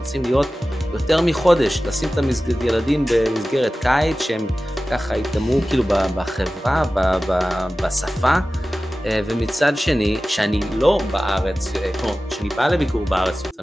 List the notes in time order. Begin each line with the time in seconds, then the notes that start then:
Already playing: C2
0.05 closed hi-hat
0.24 snare, closed hi-hat
0.34 kick
0.43 snare, closed hi-hat
0.53 snare
0.62 C2, closed hi-hat
0.72 snare
0.81 kick, closed hi-hat
0.99 kick, closed hi-hat
1.09 snare
1.18 snare, closed hi-hat
1.37 G1, snare
1.47 closed hi-hat
1.56 snare
1.66 snare
1.75 G1, closed hi-hat
1.85 snare
1.94 closed hi-hat
2.04 snare
2.13 D#2, closed hi-hat
2.23 snare
2.31 kick, closed hi-hat
2.50 kick, closed hi-hat
2.61 snare
2.69 snare, closed hi-hat
2.79 snare
2.88 G1, snare, closed hi-hat
3.07 closed hi-hat
3.26 snare, closed hi-hat
3.36 snare, closed hi-hat
3.45 snare, closed hi-hat
3.55 snare
3.64 closed hi-hat
3.74 snare
3.82 kick, closed hi-hat
4.01 kick, closed hi-hat
4.11 snare
4.20 snare, closed hi-hat
4.39 closed hi-hat
4.49 G1, kick
4.58 closed hi-hat
4.68 closed hi-hat
4.77 snare, closed hi-hat
4.87 snare
4.96 C2
5.15 snare
5.25 snare
5.33 C2, kick, closed hi-hat, crash
5.52 kick, closed hi-hat
5.62 snare
5.71 snare, closed hi-hat
5.81 snare
5.90 snare, closed hi-hat
5.95 snare, closed hi-hat
6.00 snare, closed hi-hat
6.04 snare, closed hi-hat
6.09 closed hi-hat
6.28 snare, closed hi-hat
6.38 kick
6.46 snare, closed hi-hat
6.57 snare
6.65 C2, closed hi-hat
6.75 snare
6.84 kick, closed hi-hat
7.03 kick, closed hi-hat
7.13 snare
7.22 snare, closed hi-hat
7.41 G1, snare, closed hi-hat
7.51 snare, closed hi-hat
7.60 closed hi-hat
7.70 closed hi-hat
7.79 G1, snare, closed hi-hat
7.97 closed hi-hat
8.07 snare
8.16 D#2, closed hi-hat
8.26 snare
8.35 kick, closed hi-hat
8.54 kick, closed hi-hat
8.64 snare
8.73 snare, closed hi-hat
8.83 snare
8.92 G1, snare, closed hi-hat
9.11 closed hi-hat
9.30 snare, closed hi-hat
9.40 kick
9.49 snare, closed hi-hat
9.59 snare
9.67 closed hi-hat
9.78 snare
9.86 kick, closed hi-hat
10.05 kick, closed hi-hat
10.15 snare
10.24 snare, closed hi-hat
10.43 closed hi-hat
10.53 G1, kick
10.62 snare, closed hi-hat
10.72 snare
10.81 snare, closed hi-hat
10.99 C2, snare, closed hi-hat
11.10 snare
11.18 closed hi-hat
11.29 snare
11.37 C2, kick, closed hi-hat
11.56 kick, closed hi-hat
11.66 snare
11.75 snare, closed hi-hat
11.85 snare
11.94 snare, closed hi-hat
11.99 snare, closed hi-hat
12.04 snare, closed hi-hat
12.08 snare, closed hi-hat
12.13 closed hi-hat
12.31 snare, closed hi-hat
12.42 kick
12.51 snare, closed hi-hat
12.61 snare
12.69 C2, closed hi-hat
12.80 snare
12.88 kick, closed hi-hat
13.07 kick, closed hi-hat
13.17 snare
13.26 snare, closed hi-hat
13.45 G1, snare, closed hi-hat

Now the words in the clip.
רוצים להיות יותר מחודש, לשים את הילדים במסגרת קיץ, שהם ככה יטמעו כאילו בחברה, בשפה, אה, ומצד שני, שאני לא בארץ, אה, כלומר, כשאני בא לביקור בארץ יותר